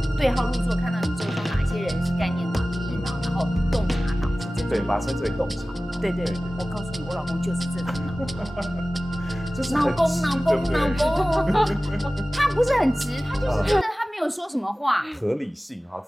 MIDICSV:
0, 0, Header, 1, 5, 480
1, 0, Start_track
1, 0, Tempo, 674157
1, 1813, Time_signature, 4, 2, 24, 8
1, 9833, End_track
2, 0, Start_track
2, 0, Title_t, "Synth texture"
2, 0, Program_c, 0, 99
2, 0, Note_on_c, 0, 89, 82
2, 3722, Note_off_c, 0, 89, 0
2, 3731, Note_on_c, 0, 89, 76
2, 9833, Note_off_c, 0, 89, 0
2, 9833, End_track
3, 0, Start_track
3, 0, Title_t, "Harp"
3, 0, Program_c, 1, 46
3, 0, Note_on_c, 1, 45, 96
3, 134, Note_on_c, 1, 48, 68
3, 169, Note_off_c, 1, 45, 0
3, 253, Note_on_c, 1, 53, 95
3, 374, Note_on_c, 1, 57, 66
3, 612, Note_on_c, 1, 60, 69
3, 734, Note_on_c, 1, 45, 70
3, 769, Note_off_c, 1, 48, 0
3, 846, Note_off_c, 1, 45, 0
3, 854, Note_on_c, 1, 45, 101
3, 1094, Note_on_c, 1, 48, 69
3, 1129, Note_off_c, 1, 45, 0
3, 1129, Note_off_c, 1, 53, 0
3, 1213, Note_on_c, 1, 53, 100
3, 1328, Note_off_c, 1, 57, 0
3, 1331, Note_on_c, 1, 57, 75
3, 1567, Note_off_c, 1, 60, 0
3, 1570, Note_on_c, 1, 60, 74
3, 1689, Note_on_c, 1, 45, 65
3, 1729, Note_off_c, 1, 48, 0
3, 1808, Note_on_c, 1, 46, 84
3, 1849, Note_off_c, 1, 45, 0
3, 1849, Note_off_c, 1, 53, 0
3, 1851, Note_off_c, 1, 57, 0
3, 2054, Note_on_c, 1, 50, 66
3, 2089, Note_off_c, 1, 46, 0
3, 2171, Note_on_c, 1, 53, 87
3, 2287, Note_on_c, 1, 58, 77
3, 2528, Note_on_c, 1, 62, 65
3, 2648, Note_on_c, 1, 46, 78
3, 2689, Note_off_c, 1, 50, 0
3, 2759, Note_off_c, 1, 46, 0
3, 2768, Note_on_c, 1, 46, 101
3, 3007, Note_off_c, 1, 58, 0
3, 3010, Note_on_c, 1, 58, 73
3, 3120, Note_off_c, 1, 46, 0
3, 3129, Note_on_c, 1, 46, 100
3, 3249, Note_off_c, 1, 58, 0
3, 3252, Note_on_c, 1, 58, 95
3, 3366, Note_off_c, 1, 62, 0
3, 3369, Note_on_c, 1, 62, 75
3, 3481, Note_off_c, 1, 46, 0
3, 3489, Note_on_c, 1, 46, 79
3, 3600, Note_off_c, 1, 46, 0
3, 3609, Note_on_c, 1, 46, 62
3, 3706, Note_off_c, 1, 60, 0
3, 3729, Note_on_c, 1, 45, 75
3, 3769, Note_off_c, 1, 46, 0
3, 3769, Note_off_c, 1, 53, 0
3, 3772, Note_off_c, 1, 58, 0
3, 3969, Note_on_c, 1, 48, 59
3, 4009, Note_off_c, 1, 45, 0
3, 4087, Note_on_c, 1, 53, 73
3, 4209, Note_on_c, 1, 57, 60
3, 4449, Note_on_c, 1, 60, 60
3, 4570, Note_on_c, 1, 45, 59
3, 4609, Note_off_c, 1, 48, 0
3, 4677, Note_off_c, 1, 45, 0
3, 4685, Note_on_c, 1, 45, 81
3, 4928, Note_on_c, 1, 48, 57
3, 4969, Note_off_c, 1, 45, 0
3, 4969, Note_off_c, 1, 53, 0
3, 5045, Note_on_c, 1, 53, 86
3, 5163, Note_off_c, 1, 57, 0
3, 5166, Note_on_c, 1, 57, 62
3, 5362, Note_off_c, 1, 62, 0
3, 5402, Note_off_c, 1, 60, 0
3, 5405, Note_on_c, 1, 60, 61
3, 5525, Note_on_c, 1, 45, 56
3, 5569, Note_off_c, 1, 48, 0
3, 5638, Note_off_c, 1, 45, 0
3, 5646, Note_on_c, 1, 45, 80
3, 5886, Note_on_c, 1, 48, 54
3, 5929, Note_off_c, 1, 45, 0
3, 5929, Note_off_c, 1, 53, 0
3, 6004, Note_on_c, 1, 53, 82
3, 6120, Note_off_c, 1, 57, 0
3, 6123, Note_on_c, 1, 57, 64
3, 6361, Note_off_c, 1, 60, 0
3, 6364, Note_on_c, 1, 60, 58
3, 6486, Note_on_c, 1, 45, 62
3, 6529, Note_off_c, 1, 48, 0
3, 6601, Note_off_c, 1, 45, 0
3, 6609, Note_on_c, 1, 45, 86
3, 6849, Note_on_c, 1, 48, 62
3, 6889, Note_off_c, 1, 45, 0
3, 6889, Note_off_c, 1, 53, 0
3, 6969, Note_on_c, 1, 53, 90
3, 7088, Note_off_c, 1, 57, 0
3, 7090, Note_on_c, 1, 57, 65
3, 7328, Note_off_c, 1, 60, 0
3, 7331, Note_on_c, 1, 60, 66
3, 7451, Note_on_c, 1, 45, 54
3, 7489, Note_off_c, 1, 48, 0
3, 7571, Note_on_c, 1, 43, 75
3, 7609, Note_off_c, 1, 45, 0
3, 7609, Note_off_c, 1, 53, 0
3, 7811, Note_on_c, 1, 45, 57
3, 7849, Note_off_c, 1, 43, 0
3, 7931, Note_on_c, 1, 50, 85
3, 7969, Note_off_c, 1, 45, 0
3, 8052, Note_on_c, 1, 55, 63
3, 8290, Note_off_c, 1, 57, 0
3, 8293, Note_on_c, 1, 57, 60
3, 8415, Note_on_c, 1, 43, 64
3, 8528, Note_off_c, 1, 43, 0
3, 8536, Note_on_c, 1, 43, 83
3, 8775, Note_on_c, 1, 45, 61
3, 8809, Note_off_c, 1, 43, 0
3, 8809, Note_off_c, 1, 50, 0
3, 8894, Note_on_c, 1, 50, 89
3, 8929, Note_off_c, 1, 45, 0
3, 8929, Note_off_c, 1, 55, 0
3, 9013, Note_on_c, 1, 55, 66
3, 9250, Note_off_c, 1, 57, 0
3, 9252, Note_on_c, 1, 57, 63
3, 9377, Note_on_c, 1, 43, 57
3, 9467, Note_off_c, 1, 60, 0
3, 9487, Note_off_c, 1, 43, 0
3, 9496, Note_on_c, 1, 43, 83
3, 9732, Note_on_c, 1, 45, 60
3, 9769, Note_off_c, 1, 43, 0
3, 9769, Note_off_c, 1, 50, 0
3, 9833, Note_off_c, 1, 45, 0
3, 9833, Note_off_c, 1, 55, 0
3, 9833, Note_off_c, 1, 57, 0
3, 9833, End_track
4, 0, Start_track
4, 0, Title_t, "Upright bass"
4, 0, Program_c, 2, 32
4, 0, Note_on_c, 2, 29, 84
4, 550, Note_off_c, 2, 29, 0
4, 1091, Note_on_c, 2, 29, 101
4, 1174, Note_off_c, 2, 29, 0
4, 1331, Note_on_c, 2, 29, 72
4, 1496, Note_off_c, 2, 29, 0
4, 1570, Note_on_c, 2, 41, 88
4, 1654, Note_off_c, 2, 41, 0
4, 1814, Note_on_c, 2, 34, 82
4, 2473, Note_off_c, 2, 34, 0
4, 2535, Note_on_c, 2, 29, 84
4, 3073, Note_off_c, 2, 29, 0
4, 3253, Note_on_c, 2, 34, 87
4, 3672, Note_off_c, 2, 34, 0
4, 3730, Note_on_c, 2, 29, 72
4, 5628, Note_off_c, 2, 29, 0
4, 5649, Note_on_c, 2, 29, 74
4, 7547, Note_off_c, 2, 29, 0
4, 7573, Note_on_c, 2, 31, 73
4, 9469, Note_off_c, 2, 31, 0
4, 9491, Note_on_c, 2, 31, 75
4, 9833, Note_off_c, 2, 31, 0
4, 9833, End_track
5, 0, Start_track
5, 0, Title_t, "Drums"
5, 19, Note_on_c, 9, 82, 31
5, 90, Note_off_c, 9, 82, 0
5, 259, Note_on_c, 9, 82, 58
5, 330, Note_off_c, 9, 82, 0
5, 379, Note_on_c, 9, 82, 50
5, 450, Note_off_c, 9, 82, 0
5, 501, Note_on_c, 9, 82, 31
5, 573, Note_off_c, 9, 82, 0
5, 734, Note_on_c, 9, 36, 98
5, 740, Note_on_c, 9, 82, 61
5, 805, Note_off_c, 9, 36, 0
5, 811, Note_off_c, 9, 82, 0
5, 855, Note_on_c, 9, 38, 34
5, 861, Note_on_c, 9, 82, 51
5, 916, Note_off_c, 9, 38, 0
5, 916, Note_on_c, 9, 38, 40
5, 932, Note_off_c, 9, 82, 0
5, 976, Note_off_c, 9, 38, 0
5, 976, Note_on_c, 9, 38, 46
5, 1035, Note_off_c, 9, 38, 0
5, 1035, Note_on_c, 9, 38, 57
5, 1041, Note_on_c, 9, 82, 30
5, 1107, Note_off_c, 9, 38, 0
5, 1113, Note_off_c, 9, 82, 0
5, 1343, Note_on_c, 9, 82, 61
5, 1414, Note_off_c, 9, 82, 0
5, 1461, Note_on_c, 9, 82, 30
5, 1532, Note_off_c, 9, 82, 0
5, 1814, Note_on_c, 9, 36, 109
5, 1822, Note_on_c, 9, 82, 51
5, 1885, Note_off_c, 9, 36, 0
5, 1893, Note_off_c, 9, 82, 0
5, 1940, Note_on_c, 9, 82, 30
5, 2011, Note_off_c, 9, 82, 0
5, 2180, Note_on_c, 9, 82, 61
5, 2251, Note_off_c, 9, 82, 0
5, 2299, Note_on_c, 9, 82, 52
5, 2370, Note_off_c, 9, 82, 0
5, 2419, Note_on_c, 9, 82, 31
5, 2490, Note_off_c, 9, 82, 0
5, 2654, Note_on_c, 9, 36, 92
5, 2661, Note_on_c, 9, 82, 66
5, 2725, Note_off_c, 9, 36, 0
5, 2733, Note_off_c, 9, 82, 0
5, 2775, Note_on_c, 9, 38, 72
5, 2781, Note_on_c, 9, 82, 50
5, 2846, Note_off_c, 9, 38, 0
5, 2852, Note_off_c, 9, 82, 0
5, 2901, Note_on_c, 9, 82, 31
5, 2972, Note_off_c, 9, 82, 0
5, 3014, Note_on_c, 9, 36, 54
5, 3085, Note_off_c, 9, 36, 0
5, 3139, Note_on_c, 9, 82, 59
5, 3210, Note_off_c, 9, 82, 0
5, 3259, Note_on_c, 9, 82, 55
5, 3330, Note_off_c, 9, 82, 0
5, 3376, Note_on_c, 9, 82, 31
5, 3448, Note_off_c, 9, 82, 0
5, 3617, Note_on_c, 9, 82, 58
5, 3688, Note_off_c, 9, 82, 0
5, 3738, Note_on_c, 9, 82, 33
5, 3809, Note_off_c, 9, 82, 0
5, 3918, Note_on_c, 9, 82, 63
5, 3989, Note_off_c, 9, 82, 0
5, 4097, Note_on_c, 9, 82, 26
5, 4168, Note_off_c, 9, 82, 0
5, 4218, Note_on_c, 9, 82, 36
5, 4289, Note_off_c, 9, 82, 0
5, 4456, Note_on_c, 9, 82, 60
5, 4517, Note_off_c, 9, 82, 0
5, 4517, Note_on_c, 9, 82, 26
5, 4589, Note_off_c, 9, 82, 0
5, 4697, Note_on_c, 9, 82, 37
5, 4768, Note_off_c, 9, 82, 0
5, 4816, Note_on_c, 9, 82, 23
5, 4888, Note_off_c, 9, 82, 0
5, 4938, Note_on_c, 9, 82, 64
5, 5010, Note_off_c, 9, 82, 0
5, 5058, Note_on_c, 9, 82, 27
5, 5129, Note_off_c, 9, 82, 0
5, 5177, Note_on_c, 9, 82, 35
5, 5248, Note_off_c, 9, 82, 0
5, 5416, Note_on_c, 9, 82, 63
5, 5488, Note_off_c, 9, 82, 0
5, 5537, Note_on_c, 9, 82, 27
5, 5608, Note_off_c, 9, 82, 0
5, 5657, Note_on_c, 9, 82, 38
5, 5728, Note_off_c, 9, 82, 0
5, 5896, Note_on_c, 9, 82, 74
5, 5968, Note_off_c, 9, 82, 0
5, 6017, Note_on_c, 9, 82, 27
5, 6089, Note_off_c, 9, 82, 0
5, 6136, Note_on_c, 9, 82, 40
5, 6207, Note_off_c, 9, 82, 0
5, 6374, Note_on_c, 9, 82, 67
5, 6446, Note_off_c, 9, 82, 0
5, 6497, Note_on_c, 9, 82, 26
5, 6568, Note_off_c, 9, 82, 0
5, 6619, Note_on_c, 9, 82, 37
5, 6690, Note_off_c, 9, 82, 0
5, 6737, Note_on_c, 9, 82, 26
5, 6808, Note_off_c, 9, 82, 0
5, 6859, Note_on_c, 9, 82, 70
5, 6930, Note_off_c, 9, 82, 0
5, 6980, Note_on_c, 9, 82, 29
5, 7051, Note_off_c, 9, 82, 0
5, 7099, Note_on_c, 9, 82, 37
5, 7171, Note_off_c, 9, 82, 0
5, 7340, Note_on_c, 9, 82, 65
5, 7411, Note_off_c, 9, 82, 0
5, 7460, Note_on_c, 9, 82, 27
5, 7531, Note_off_c, 9, 82, 0
5, 7580, Note_on_c, 9, 82, 38
5, 7651, Note_off_c, 9, 82, 0
5, 7821, Note_on_c, 9, 82, 74
5, 7892, Note_off_c, 9, 82, 0
5, 7942, Note_on_c, 9, 82, 27
5, 8013, Note_off_c, 9, 82, 0
5, 8061, Note_on_c, 9, 82, 39
5, 8133, Note_off_c, 9, 82, 0
5, 8301, Note_on_c, 9, 82, 65
5, 8373, Note_off_c, 9, 82, 0
5, 8422, Note_on_c, 9, 82, 29
5, 8493, Note_off_c, 9, 82, 0
5, 8541, Note_on_c, 9, 82, 36
5, 8612, Note_off_c, 9, 82, 0
5, 8663, Note_on_c, 9, 82, 25
5, 8734, Note_off_c, 9, 82, 0
5, 8780, Note_on_c, 9, 82, 68
5, 8851, Note_off_c, 9, 82, 0
5, 8899, Note_on_c, 9, 82, 27
5, 8971, Note_off_c, 9, 82, 0
5, 9021, Note_on_c, 9, 82, 41
5, 9092, Note_off_c, 9, 82, 0
5, 9261, Note_on_c, 9, 82, 66
5, 9332, Note_off_c, 9, 82, 0
5, 9381, Note_on_c, 9, 82, 31
5, 9452, Note_off_c, 9, 82, 0
5, 9501, Note_on_c, 9, 82, 36
5, 9572, Note_off_c, 9, 82, 0
5, 9740, Note_on_c, 9, 82, 71
5, 9811, Note_off_c, 9, 82, 0
5, 9833, End_track
0, 0, End_of_file